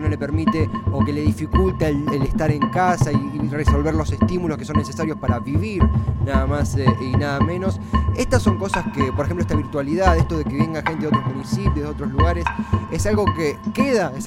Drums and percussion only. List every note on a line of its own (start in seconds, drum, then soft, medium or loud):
0.06 taiko low-mid loud
0.06 taiko high soft
0.21 taiko high medium
0.34 taiko low-mid medium
0.34 taiko high soft
0.47 taiko high medium
0.47 high woodblock medium
0.60 taiko low-mid loud
0.60 taiko high soft
0.73 taiko high medium
0.73 high woodblock soft
0.87 taiko low-mid loud
0.99 taiko low-mid medium
0.99 taiko high medium
0.99 high woodblock soft
1.15 taiko high soft
1.26 taiko low-mid loud
1.26 taiko high medium
1.41 taiko high soft
1.53 taiko medium
1.53 taiko mid medium
1.53 taiko high medium
1.53 high woodblock medium
1.68 taiko mid medium
1.81 taiko mid medium
1.81 taiko high medium
1.95 taiko mid medium
1.95 taiko high soft
2.08 taiko high medium
2.08 high woodblock soft
2.22 taiko mid loud
2.22 taiko high soft
2.35 taiko high medium
2.48 taiko mid loud
2.48 taiko high soft
2.62 taiko high medium
2.62 high woodblock medium
2.75 taiko mid loud
2.75 taiko high soft
2.88 taiko high medium
2.88 high woodblock soft
3.01 taiko mid loud
3.01 taiko high soft
3.14 taiko mid medium
3.14 taiko high medium
3.14 high woodblock soft
3.29 taiko high soft
3.40 taiko mid medium
3.40 taiko high medium
3.56 taiko high soft
3.67 taiko medium
3.67 taiko low-mid medium
3.67 taiko high medium
3.67 high woodblock medium
3.94 taiko low-mid medium
3.94 taiko high medium
4.08 taiko low-mid medium
4.08 taiko high soft
4.21 taiko low-mid loud
4.21 taiko high medium
4.21 high woodblock soft
4.35 taiko high soft
4.49 taiko high medium
4.61 taiko high soft
4.75 taiko low-mid medium
4.75 taiko high medium
4.75 high woodblock soft
4.89 taiko high soft
5.01 taiko high medium
5.01 high woodblock soft
5.15 taiko high soft
5.28 taiko low-mid loud
5.28 taiko high medium
5.28 high woodblock soft
5.42 taiko high soft
5.55 taiko low-mid loud
5.55 taiko high medium
5.69 taiko high soft
5.80 taiko loud
5.80 taiko low-mid medium
5.80 taiko mid medium
5.80 taiko high medium
5.80 high woodblock soft
5.94 taiko low-mid medium
5.94 taiko mid medium
5.94 taiko high medium
6.07 taiko low-mid medium
6.07 taiko mid medium
6.07 taiko high medium
6.21 taiko low-mid medium
6.21 taiko mid medium
6.21 taiko high soft
6.34 taiko medium
6.34 taiko high medium
6.34 high woodblock soft
6.47 taiko low-mid medium
6.47 taiko mid medium
6.47 taiko high soft
6.61 taiko low-mid medium
6.61 taiko mid medium
6.61 taiko high medium
6.74 taiko low-mid medium
6.74 taiko mid medium
6.74 taiko high soft
6.87 taiko low-mid medium
6.87 taiko mid loud
6.87 taiko high medium
6.87 high woodblock medium
7.01 taiko high soft
7.14 taiko low-mid loud
7.14 taiko mid loud
7.14 taiko high medium
7.14 high woodblock soft
7.28 taiko high soft
7.40 taiko low-mid medium
7.40 taiko mid medium
7.40 taiko high medium
7.40 high woodblock soft
7.53 taiko high soft
7.66 taiko low-mid medium
7.66 taiko mid medium
7.66 taiko high medium
7.80 taiko high soft
7.93 taiko medium
7.93 taiko high medium
7.93 high woodblock soft
8.08 taiko low-mid medium
8.21 high woodblock soft
8.33 taiko low-mid loud
8.33 taiko high medium
8.46 taiko low-mid loud
8.46 taiko high medium
8.46 high woodblock soft
8.74 taiko rim medium
8.86 taiko high medium
8.99 taiko low-mid medium
8.99 taiko high medium
8.99 high woodblock soft
9.14 taiko low-mid medium
9.26 taiko low-mid medium
9.40 taiko low-mid medium
9.40 taiko high medium
9.53 taiko low-mid loud
9.53 taiko high medium
9.53 high woodblock soft
9.93 taiko high soft
10.06 taiko loud
10.06 taiko high medium
10.06 high woodblock medium
10.20 taiko mid loud
10.34 high woodblock soft
10.46 taiko mid medium
10.46 taiko high medium
10.59 taiko mid medium
10.59 taiko high medium
10.59 high woodblock soft
10.87 taiko rim medium
10.99 taiko high medium
11.12 taiko mid medium
11.12 taiko high medium
11.12 high woodblock medium
11.26 taiko mid medium
11.40 taiko mid medium
11.52 taiko mid medium
11.52 taiko high medium
11.65 taiko medium
11.65 taiko mid medium
11.65 taiko high medium
11.65 high woodblock soft
12.05 taiko high medium
12.18 taiko loud
12.18 taiko low-mid loud
12.18 taiko high medium
12.18 high woodblock medium
12.47 taiko rim medium
12.47 high woodblock soft
12.59 taiko high medium
12.73 taiko low-mid loud
12.73 taiko high medium
12.73 high woodblock soft
12.99 taiko low-mid medium
13.13 taiko low-mid medium
13.13 taiko high medium
13.27 taiko low-mid loud
13.27 taiko high medium
13.27 high woodblock medium
13.66 taiko high medium
13.80 taiko high medium
13.80 high woodblock soft
14.19 taiko high soft